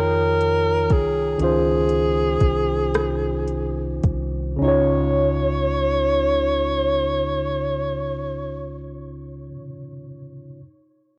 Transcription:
Already playing: F2 D#3 D#4 F4 A#4 C#5 G5
0.41 closed hi-hat
0.90 C2 G#4, kick, closed hi-hat
1.38 C#2 D#3 C#4 D#4 G#4, closed hi-hat
1.43 F4 C5
1.89 closed hi-hat
2.40 C2, kick, closed hi-hat
2.94 cross-stick, closed hi-hat
3.48 closed hi-hat
4.03 C2, kick, closed hi-hat
4.56 C#3 C#4
4.61 C#2 D#4 F4 C#5
4.68 C#5

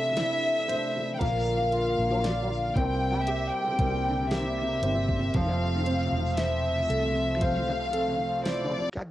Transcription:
Already playing: C2 C3 E3 F3 A3 C4 D4 E4 A4 C5 E5
0.16 A3 C4 E4 A4, snare, closed hi-hat
0.68 C5, closed hi-hat
1.15 A#3 G5
1.20 A#1 A#2 D3 F3 A#3 D4 F4 A#4 F5, kick, closed hi-hat
1.72 F4, closed hi-hat
1.99 A#1
2.24 A#3 D4 F4 A#4 D5, snare, closed hi-hat
2.75 C2 C3 G3 A#3 C4 E4 G4 A#4 G5, kick, closed hi-hat
3.27 G4 E5, closed hi-hat
3.53 G5
3.79 C2 G3 C4 E4 A#4, kick, closed hi-hat
4.30 G3 C4 E4 G4 A#4 E5, snare, closed hi-hat
4.82 G1 C4, closed hi-hat
5.08 kick
5.34 F1 F3 A3 C4 A4 F5, kick, closed hi-hat
5.86 C4, closed hi-hat
6.12 E1
6.37 A3 C4 E4 A4 C5 E5, snare, closed hi-hat
6.89 C2 C4 A4, closed hi-hat
7.41 C5 F5, kick, closed hi-hat
7.92 C4 A4, closed hi-hat
8.44 A3 C4 E4 A4 C5 D5, snare, closed hi-hat

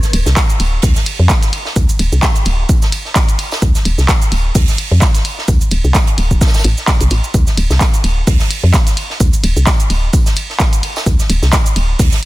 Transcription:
0.03 snare, shaker
0.13 D1, closed hi-hat, ride, tambourine
0.26 C2, snare, shaker
0.36 kick, snare, clap, tambourine, shaker
0.50 shaker
0.60 D1, closed hi-hat, ride, tambourine
0.82 D2, kick, open hi-hat, shaker
0.96 snare, shaker
1.06 closed hi-hat, ride, tambourine
1.19 F2
1.29 kick, snare, clap, tambourine, shaker
1.42 snare, closed hi-hat, shaker
1.53 closed hi-hat, ride, tambourine
1.65 snare
1.76 D2, kick, tambourine, shaker
1.89 shaker
1.99 D1, closed hi-hat, ride, tambourine
2.12 C2, shaker
2.23 kick, snare, clap, tambourine, shaker
2.35 closed hi-hat, shaker
2.45 D1, closed hi-hat, ride, tambourine
2.69 kick, tambourine, shaker
2.82 snare, shaker
2.92 closed hi-hat, ride, tambourine
3.05 snare
3.15 kick, snare, clap, tambourine, shaker
3.29 closed hi-hat, shaker
3.39 closed hi-hat, ride, tambourine
3.51 snare, tambourine
3.62 D2, kick, shaker
3.75 snare, shaker
3.85 D1, closed hi-hat, ride, tambourine
3.98 C2, snare, shaker
4.09 kick, snare, clap, tambourine, shaker
4.22 shaker
4.32 D1, closed hi-hat, ride, tambourine
4.55 D2, kick, open hi-hat, shaker
4.68 snare, shaker
4.78 closed hi-hat, ride, tambourine
4.91 F2
5.01 kick, snare, clap, tambourine, shaker
5.15 snare, closed hi-hat, shaker
5.25 closed hi-hat, ride, tambourine
5.38 snare
5.48 D2, kick, tambourine, shaker
5.61 shaker
5.71 D1, closed hi-hat, ride, tambourine
5.84 C2, shaker
5.94 kick, snare, clap, tambourine, shaker
6.07 closed hi-hat, shaker
6.18 D1, closed hi-hat, ride, tambourine
6.31 kick, shaker
6.41 kick, snare, tambourine, shaker
6.47 snare, tambourine
6.54 snare, tambourine, shaker
6.59 snare, tambourine
6.64 A1, closed hi-hat, ride
6.77 snare, shaker
6.88 kick, snare, clap, tambourine, shaker
7.01 C2, closed hi-hat, shaker
7.10 A1, closed hi-hat, ride, tambourine
7.24 shaker
7.34 D2, kick, tambourine, shaker
7.47 snare, shaker
7.57 D1, closed hi-hat, ride, tambourine
7.70 C2, snare, shaker
7.81 kick, snare, clap, tambourine, shaker
7.94 shaker
8.04 D1, closed hi-hat, ride, tambourine
8.27 D2, kick, open hi-hat, shaker
8.40 snare, shaker
8.51 closed hi-hat, ride, tambourine
8.63 F2
8.73 kick, snare, clap, tambourine, shaker
8.87 snare, closed hi-hat, shaker
8.97 closed hi-hat, ride, tambourine
9.10 snare
9.20 D2, kick, tambourine, shaker
9.33 shaker
9.43 D1, closed hi-hat, ride, tambourine
9.56 C2, shaker
9.67 kick, snare, clap, tambourine, shaker
9.80 closed hi-hat, shaker
9.90 D1, closed hi-hat, ride, tambourine
10.13 kick, tambourine, shaker
10.26 snare, shaker
10.36 closed hi-hat, ride, tambourine
10.50 snare
10.60 kick, snare, clap, tambourine, shaker
10.73 closed hi-hat, shaker
10.83 closed hi-hat, ride, tambourine
10.96 snare, tambourine
11.06 D2, kick, tambourine, shaker
11.19 snare, shaker
11.30 D1, closed hi-hat, ride, tambourine
11.42 C2, snare, shaker
11.52 kick, snare, clap, tambourine, shaker
11.66 shaker
11.76 D1, closed hi-hat, ride, tambourine
11.99 D2, kick, open hi-hat, shaker
12.12 snare, shaker

